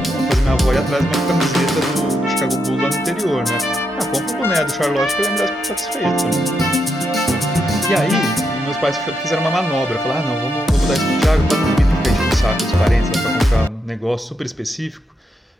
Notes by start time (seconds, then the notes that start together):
Already playing: D4 C5 F5
0.05 A3, open hi-hat, tambourine, high conga
0.18 C4, tambourine, muted conga
0.32 D3, kick, snare, tambourine
0.46 C2 F3
0.59 F3 A3 C4 D4 G4, kick, open hi-hat, tambourine
0.73 C4, tambourine, low conga
0.86 D3, tambourine
1.00 F3, high conga
1.14 F3 A3 C4 D4 F4, snare, open hi-hat, tambourine
1.28 F3, tambourine, muted conga
1.41 D3, snare, tambourine
1.55 F3 A3 C4 D4 A4, snare
1.69 A3, snare, open hi-hat, tambourine, muted conga
1.82 D3, snare, tambourine
1.95 G3 A3 C4 D#4 F4 A4 F5, cabasa
2.10 cabasa
2.23 A4
2.37 cabasa
2.51 cabasa
2.65 cabasa
2.78 A4
2.92 A4, cabasa
3.05 cabasa
3.19 cabasa
3.46 C5, cabasa
3.60 D5, cabasa
3.74 D5, cabasa
4.01 cabasa
4.14 cabasa
4.28 cabasa
4.41 F5
4.55 cabasa
4.69 cabasa
4.83 cabasa
4.96 D5
5.10 cabasa
5.23 cabasa
5.37 cabasa
5.64 cabasa
5.78 cabasa
5.92 cabasa
6.04 F3 A3 C4 D4 F4 C5
6.19 cabasa
6.32 D3, tambourine, cabasa
6.46 F3, cabasa
6.59 A3 A4, tambourine, high conga
6.72 C4, tambourine, cabasa
6.87 D3, tambourine, cabasa
7.00 F3, cabasa
7.14 A3 A4, tambourine
7.28 C4 A4, tambourine, low conga, cabasa
7.41 D3, tambourine, cabasa
7.55 F3, high conga, cabasa
7.68 A3, tambourine, low conga
7.82 F4 C5, tambourine, cabasa
7.96 D3, tambourine, cabasa
8.10 F3 G4, cabasa
8.23 A3 D5, tambourine
8.37 C4, tambourine, muted conga, cabasa
10.68 F2 D#3 G3 A3 C4 D#4 F4, kick, crash, tambourine
10.82 F3, muted conga
10.95 A3 A4, open hi-hat, tambourine, high conga
11.09 C4, tambourine
11.23 D#3, kick, snare, tambourine
11.37 D#2 F3
11.49 G3 A3 C4 D#4 G4 A4, open hi-hat, tambourine
11.63 C4 A4, tambourine, low conga
11.77 F2 D#3, kick, tambourine
11.91 F3, high conga
12.05 F1 A3, open hi-hat, tambourine, muted conga, low conga
12.18 D#2 F4 C5, tambourine
12.32 D#2 D#3 D5, kick, snare, tambourine
12.46 F3 D5
12.59 A3, open hi-hat, tambourine
12.73 F2 C4, tambourine, muted conga
12.86 F2 D#3 G3 A3 C4 D#4 F4, kick, tambourine
13.00 F3
13.14 A3 F5, open hi-hat, tambourine, high conga
13.27 C4, tambourine, muted conga
13.41 D#3, kick, snare, tambourine
13.55 D#2 F3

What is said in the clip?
Não ia fazer minha avó ir atrás de uma camiseta do, do Chicago Bulls lá no interior, né? Ah, compra um boné do Charlotte que eu ia me dar satisfeito também. Hum. E aí, meus pais fizeram uma manobra. Falaram, ah, não, vamos, vamos dar isso pro Thiago para também não ficar enchendo o saco dos parentes lá para comprar um negócio super específico.